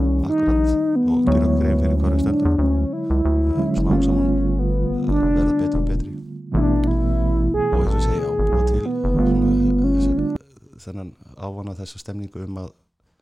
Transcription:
0.00 0.22 C2 medium
0.00 1.21 D#3 medium
0.00 1.22 G3 soft
0.00 1.21 A3 soft
0.00 0.29 C#4 medium
0.00 1.23 D#4 medium
0.00 1.23 G4 medium
0.30 0.97 D#4 medium
0.47 0.73 A#1 medium
0.96 1.97 B3 medium
1.24 2.22 D2 loud
1.24 3.52 D3 medium
1.24 3.52 F#3 medium
1.24 3.53 G#3 medium
1.24 3.53 C#5 medium
1.29 1.35 D#4 soft
1.35 3.57 E4 medium
1.95 2.30 C#4 medium
2.26 2.34 E2 soft
2.26 2.63 D4 medium
2.45 2.56 E2 medium
2.58 2.85 D2 medium
2.58 2.94 C#4 medium
2.93 3.91 E4 loud
3.10 3.21 C#2 medium
3.25 3.51 D2 medium
3.56 3.86 D3 soft
3.56 3.90 F#3 soft
3.56 3.90 G#3 soft
3.56 3.90 C#4 soft
3.56 3.91 E4 soft
3.77 3.88 F#1 medium
3.87 4.85 G1 loud
3.87 6.48 D3 medium
3.87 6.49 G3 medium
3.87 6.50 A3 medium
3.92 3.98 A#3 soft
3.92 4.60 C#4 medium
3.92 6.51 F4 medium
3.98 6.54 B3 soft
4.59 5.09 B3 medium
4.90 4.97 G1 soft
5.08 5.19 G1 medium
5.08 6.18 D4 medium
5.22 5.49 F1 loud
5.74 6.00 E1 medium
6.52 7.49 A1 loud
6.52 6.60 C3 soft
6.52 9.13 E3 medium
6.52 9.14 A3 medium
6.52 9.14 B3 soft
6.56 9.16 B2 medium
6.56 6.89 D4 loud
6.56 9.15 E4 medium
6.87 7.53 E4 loud
7.54 7.61 B1 soft
7.54 7.84 G#4 loud
7.72 7.83 B1 medium
7.86 8.12 A1 medium
7.86 8.20 A4 loud
8.18 8.87 G#4 loud
8.39 8.49 G#1 medium
8.52 8.78 B1 medium
8.85 9.85 B3 loud
9.04 9.15 F#1 medium
9.14 10.12 G1 medium
9.14 10.36 D3 medium
9.14 10.36 G3 medium
9.14 10.36 A3 medium
9.19 10.36 B3 medium
9.19 10.36 F4 medium
9.84 10.19 C#4 medium
10.17 10.24 G1 soft
10.17 10.36 D4 medium

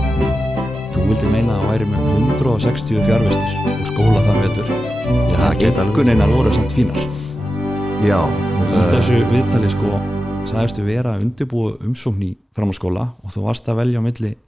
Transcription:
0.00 0.16 C2 soft
0.00 0.16 C3 soft
0.00 0.92 C3 soft
0.00 1.06 G3 soft
0.00 0.20 G4 soft
0.05 0.58 E5 soft
0.20 0.28 G3 soft
0.20 0.28 C4 soft
0.20 0.28 E4 soft
0.20 0.28 G4 soft
0.20 0.73 G4 soft
0.39 0.91 C4 soft
0.56 0.65 G3 soft
0.56 0.64 C4 soft
0.56 0.65 E4 soft
0.56 0.64 G4 soft
0.56 0.91 C5 soft
0.56 0.74 C5 soft
0.74 1.41 G4 soft
0.74 0.91 E5 soft
0.90 1.18 C#2 soft
0.90 1.95 C#3 soft
0.90 1.19 C#3 soft
0.90 1.41 C#5 medium
1.07 1.95 G3 soft
1.25 1.33 G3 soft
1.25 1.33 A3 soft
1.25 1.33 E4 soft
1.25 1.95 E4 soft
1.25 1.33 A4 soft
1.42 1.76 G4 soft
1.42 1.60 B4 soft
1.59 1.69 G3 soft
1.59 1.68 A3 soft
1.59 1.70 E4 soft
1.59 2.97 A4 soft
1.59 2.80 A4 soft
1.59 1.70 A4 soft
1.77 1.95 G4 soft
1.93 2.21 D2 soft
1.93 2.21 D3 soft
1.93 2.97 D3 soft
2.10 2.97 A3 soft
2.27 2.36 F#3 soft
2.27 2.36 C4 soft
2.27 3.29 D4 soft
2.27 2.37 D4 soft
2.27 2.37 A4 soft
2.44 2.79 F#4 soft
2.62 2.70 F#3 soft
2.62 2.70 C4 soft
2.62 2.72 D4 soft
2.62 2.72 A4 soft
2.62 2.97 C5 soft
2.80 2.97 F#4 soft
2.96 3.24 G1 soft
2.96 4.00 G2 soft
2.96 3.24 G2 soft
2.96 3.27 D5 medium
3.12 3.99 D3 soft
3.28 3.37 G3 soft
3.28 3.36 B3 soft
3.28 3.37 D4 soft
3.28 4.32 D4 soft
3.28 3.37 B4 soft
3.28 3.65 A5 medium
3.48 3.81 G4 soft
3.64 3.72 G3 soft
3.64 3.73 B3 soft
3.64 3.73 D4 soft
3.64 3.73 B4 soft
3.64 4.00 B4 soft
3.64 3.99 G5 medium
3.82 3.99 G4 soft
3.98 4.27 A1 soft
3.98 5.05 A2 soft
3.98 4.27 A2 soft
3.98 4.15 F#5 medium
4.15 5.05 A3 soft
4.15 4.69 D5 medium
4.32 4.40 F#3 soft
4.32 4.41 C4 soft
4.32 4.41 D4 soft
4.32 5.37 D4 soft
4.32 4.41 A4 soft
4.52 4.86 F#4 soft
4.68 4.76 F#3 soft
4.68 4.76 C4 soft
4.68 4.77 D4 soft
4.68 4.78 A4 soft
4.68 5.05 C5 soft
4.68 4.87 C5 medium
4.86 5.05 F#4 soft
4.86 5.03 E5 medium
5.03 5.32 B1 soft
5.03 6.13 B2 soft
5.03 5.32 B2 soft
5.03 5.56 D5 medium
5.21 6.14 G3 soft
5.38 5.46 G3 soft
5.38 5.46 B3 soft
5.38 6.50 D4 soft
5.38 5.47 D4 soft
5.38 5.46 G4 soft
5.56 5.93 G4 soft
5.56 5.74 C5 medium
5.75 5.83 G3 soft
5.75 5.83 B3 soft
5.75 5.84 D4 soft
5.75 5.84 G4 soft
5.75 7.16 B4 medium
5.75 6.14 B4 soft
5.94 6.14 G4 soft
6.12 6.44 D2 soft
6.12 7.38 D3 soft
6.12 6.45 D3 soft
6.30 7.38 A3 soft
6.50 6.58 F#3 soft
6.50 6.58 C4 soft
6.50 7.56 D4 soft
6.50 6.59 D4 soft
6.50 6.61 A4 soft
6.72 7.14 F#4 soft
6.94 7.02 F#3 soft
6.94 7.02 C4 soft
6.94 7.03 D4 soft
6.94 7.04 A4 soft
6.94 7.38 C5 soft
7.16 7.38 F#4 soft
7.35 10.57 G1 soft
7.35 11.26 G2 soft
7.35 10.56 G2 soft
7.35 10.55 G3 soft
7.35 10.55 B3 soft
7.35 10.58 D4 soft
7.35 10.58 G4 soft
7.43 11.00 G3 soft
7.50 10.70 B3 soft
7.57 10.77 D4 soft
7.64 10.84 G4 soft
7.71 10.91 D5 soft

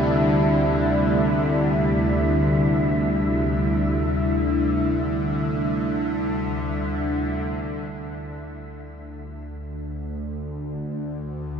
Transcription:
0.00 7.91 D2 medium
0.00 7.92 D2 medium
0.00 7.93 C3 medium
0.00 7.91 D3 medium
0.00 7.91 G3 medium
0.00 7.92 D4 medium
0.00 7.92 E4 medium
0.00 7.96 E5 medium
7.92 11.60 D2 medium
7.92 11.60 D3 medium

